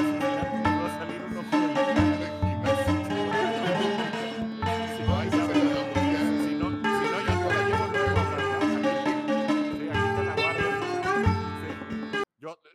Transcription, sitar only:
Already playing: D4 A4
0.20 C4 A4
0.65 D4
0.86 A4
1.09 A4
1.52 D4
1.75 C4
1.96 D4
2.20 A4
2.66 C4
2.88 D4
3.10 G3
3.33 A3
3.55 A4
3.66 F3
3.74 G3
3.98 A3
4.04 G3
4.13 A3
4.66 A3
5.32 D4
5.54 C#4
5.69 C4
5.76 A4
5.95 D4
6.20 A4
6.40 A4
6.62 A4
6.84 G4
7.04 A4
7.28 F4
7.50 G4
7.73 A4
7.94 G4
8.16 A4
8.38 G4
8.61 D4
8.83 C4
9.05 D4
9.28 C4
9.48 D4
9.70 A4
9.93 G4 A4
10.16 A4
10.37 A4
10.58 G4 A4
10.81 F4 A4
11.03 G4
11.23 A4
11.69 A4
11.90 A4
12.13 G4

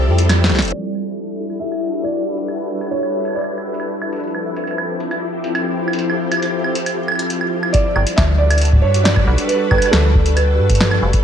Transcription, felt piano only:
Already playing: G4
0.72 D5
1.60 E5
2.04 D5
2.91 C#5
3.35 D5
7.73 D5
8.16 E5
8.38 D5
8.82 C#5
9.04 D5
9.47 B4
9.91 A4
10.35 B4

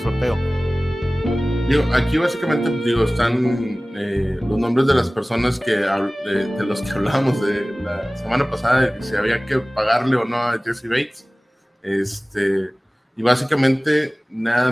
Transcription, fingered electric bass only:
0.05 C2
0.28 F1
1.02 F1
1.25 F1
1.50 A#1
2.95 A#1
3.19 A#2
4.16 F1
4.41 A#1
4.90 F2
5.38 A#1
6.83 A#1
7.07 A#2
7.55 muted fingered electric bass stroke
7.80 F2
8.03 A#1
8.77 A#1
9.00 C2
9.25 C2
10.70 C2
10.94 C3
12.15 muted fingered electric bass stroke
12.39 A#1
12.87 C3
13.12 A#1

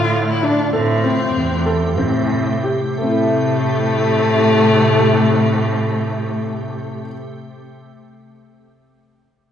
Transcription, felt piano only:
Already playing: A4
0.43 D4
0.73 A4
1.04 C4
1.66 A4
1.98 C4
2.64 G4
2.98 A3 C4
3.06 E4 A4

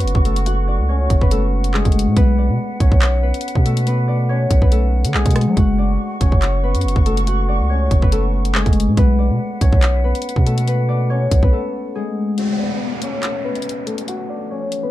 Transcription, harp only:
Already playing: B3 C#4 F#4 G#4 B4 C#5 F#5
0.25 A3 A4
0.46 F#4 F#5
0.68 D4 D5
0.89 C#4 C#5
1.21 B3 B4
1.31 A3 A4
1.74 G#3 G#4
2.17 B3 B4
2.38 D4 D5
2.80 C#4 C#5
3.23 B3 B4
3.65 A3 A4
3.87 B3 B4
4.08 D4 D5
4.29 C#4 C#5
4.62 B3 B4
4.72 A3 A4
5.14 G#3 G#4
5.57 F#4 F#5
5.78 D4 D5
6.21 C#4 C#5
6.63 B3 B4
7.06 A3 A4
7.27 F#4 F#5
7.48 D4 D5
7.70 C#4 C#5
8.02 B3 B4
8.12 A3 A4
8.55 G#3 G#4
8.97 B3 B4
9.19 D4 D5
9.61 C#4 C#5
10.04 B3 B4
10.46 A3 A4
10.68 B3 B4
10.89 D4 D5
11.10 C#4 C#5
11.43 B3 B4
11.53 A3 A4
11.95 G#3 G#4
12.38 F#4 F#5
12.59 D4 D5
13.02 C#4 C#5
13.44 B3 B4
13.87 A3 A4
14.08 F#4 F#5
14.29 D4 D5
14.51 C#4 C#5
14.83 B3 B4

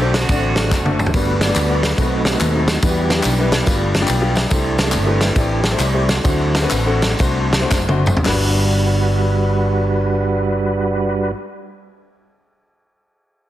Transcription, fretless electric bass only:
Already playing: B1
0.29 A1
0.71 F#1
1.14 G1
1.55 D2
1.98 B1
2.40 D#2
2.83 E2
3.25 B1
3.67 G1
4.09 B1
4.52 C2
4.93 G1
5.36 A1
5.79 C2
6.25 D2
6.71 A1
7.20 C2
7.71 F#1
8.26 G1

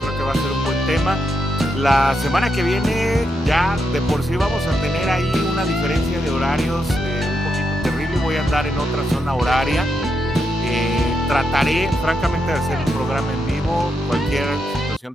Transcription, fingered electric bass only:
0.02 G1
0.33 C2
0.97 G1
1.91 B1
2.84 G1
3.15 E2
3.46 E1
3.76 B1
4.07 E1
4.39 E1
4.71 G1
5.02 E1
5.33 A1
5.96 E1
6.90 G1
7.82 E1
8.16 C2
8.47 E1
8.77 B1
9.09 E1
9.41 E1
9.73 G1
10.02 E1
10.33 A1
10.98 E1
11.92 G1
12.24 F1
12.86 A1
13.49 G1
14.74 G1

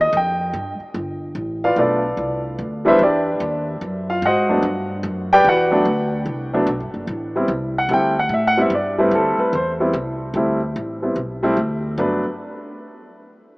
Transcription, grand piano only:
0.01 D#5
0.17 G5
1.64 F4 B4 D5 F5
1.77 A3 B3 D4 F4 A4 B4 D5
2.85 G3 B3 D4 E4 B4 C5 E5
3.03 D4 G4 B4 D5
4.10 F4 F5
4.25 F#4 C5 D#5 F#5
4.49 F#3 A3 B3 D4
5.33 G4 B4 D5 G5
5.49 F#4 B4 D5 F#5
5.71 F#3 A3 B3 D4
6.53 F#3 A3 B3 D4
7.36 G3 B3 C4 E4
7.78 F#5
7.90 G3 A3 C4 E4 G5
8.19 F#5
8.34 E5
8.47 F#5
8.57 G3 B3 C4 E4 E5
8.75 D5
8.98 G3 A3 C4 E4 B4
9.15 A4
9.40 B4
9.55 C5
9.80 G3 B3 C4 E4
10.35 G3 A3 C4 E4
11.02 G3 B3 C4 E4
11.43 G3 A3 C4 E4
11.98 F#3 A3 B3 D4 B4

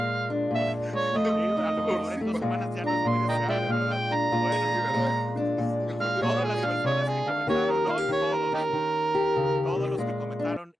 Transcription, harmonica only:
Already playing: F5
0.55 E5
0.96 C#5
1.17 D#5
2.88 A#5
3.08 C6
3.29 D#5 G5 A#5
3.49 D5 E5 G5
3.72 F5
3.92 G5
4.14 A#5
6.01 F5
6.22 C#5
6.44 G#4
6.65 F5
6.86 C#5
7.08 G#4
7.30 F5
7.49 C#5
7.71 A#4
7.91 F5
8.12 C#5
8.34 A#4
8.54 D#4 G4 A#4

